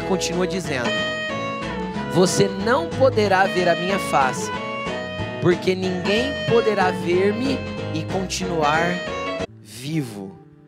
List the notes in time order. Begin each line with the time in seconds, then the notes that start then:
Already playing: B3 E5
0.00 B1 E3 B3 E4 G#4
0.32 E3 B3 E4 G#4, kick, snare, hi-hat pedal
0.52 snare
0.64 F#2 C#3 E3 A3 C#4 F#4, brush sweep, kick, snare
0.84 A3 D#5, muted upright bass stroke
0.96 E2 C#3 E3 A3 C#4 F#4, kick, snare, hi-hat pedal
1.28 A1 C#3 E3 A3 C#4 F#4 C#5, brush sweep, kick, snare
1.50 muted upright bass stroke
1.61 B1 C#3 E3 F#3 A3 C#4 F#4 A4, kick, snare, hi-hat pedal
1.81 snare
1.94 C#2 C#3 E3 G#3 B3 C#4 G#4 B4, brush sweep, kick, snare
2.14 snare
2.26 B1 C#3 E3 B3 C#4 G#4, kick, snare, hi-hat pedal
2.47 snare
2.59 F#1 C#3 E3 B3 C#4 G#4, brush sweep, kick, snare
2.91 G#1 C#3 E3 B3 C#4 G#4, kick, snare, hi-hat pedal
3.12 snare
3.23 C#2 C#3 E3 A3 C#4 G#4, brush sweep, kick, snare
3.44 A3 D#5, muted upright bass stroke, snare
3.56 D#2 C#3 E3 A3 C#4 G#4, kick, snare, hi-hat pedal
3.76 snare
3.88 E2 C#3 E3 A3 C#4 G#4 C#5, brush sweep, kick, snare
4.21 G#2 C#3 E3 G#3 A3 C#4 G#4 B4, kick, snare, hi-hat pedal
4.35 F#3 A4
4.41 G#3 B4, snare
4.52 B2 F#3 A3 D#4 F#4 C#5, brush sweep, kick, snare
4.85 F#2 B2 F#3 A3 B3 D#4 F#4 D#5, kick, snare, hi-hat pedal
5.18 A2 B2 F#3 A3 D#4 F#4, brush sweep, kick, snare
5.50 G#2 B2 F#3 A3 D#4 F#4, kick, snare, hi-hat pedal
5.82 F#2 C#3 E3 A3 C#4 F#4, brush sweep, kick, snare
6.04 A3 D#5
6.15 E2 C#3 E3 A3 C#4 F#4, kick, snare, hi-hat pedal
6.35 snare
6.47 C#2 C#3 E3 A3 C#4 F#4 C#5, brush sweep, kick, snare
6.68 muted upright bass stroke
6.79 A1 C#3 E3 F#3 A3 C#4 F#4 A4, kick, snare, hi-hat pedal
7.00 snare
7.11 G#1 D#3 F#3 G#3 C4 D#4 G#4 C5, brush sweep, kick, snare
7.44 F#1 D#3 F#3 C4 D#4 G#4, kick, snare, hi-hat pedal
7.65 snare
7.77 G#1 D#3 F#3 C4 D#4 G#4, brush sweep, kick, snare
8.08 C2 D#3 F#3 C4 D#4 G#4, kick, snare, hi-hat pedal
8.40 C#2 C#3 E3 A#3 C#4 F#4, brush sweep, kick, snare
8.62 A#3 D#5
8.73 D#2 C#3 E3 A#3 C#4 F#4, kick, snare, hi-hat pedal
8.95 muted upright bass stroke, snare
9.06 E2 C#3 E3 A#3 C#4 F#4 C#5, brush sweep, kick, snare
9.26 C#4 E5
9.38 F#2 C#3 E3 A#3 C#4 F#4 E5, kick, snare, hi-hat pedal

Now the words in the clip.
continua dizendo: Você não poderá ver a minha face, porque ninguém poderá ver-me e continuar vivo.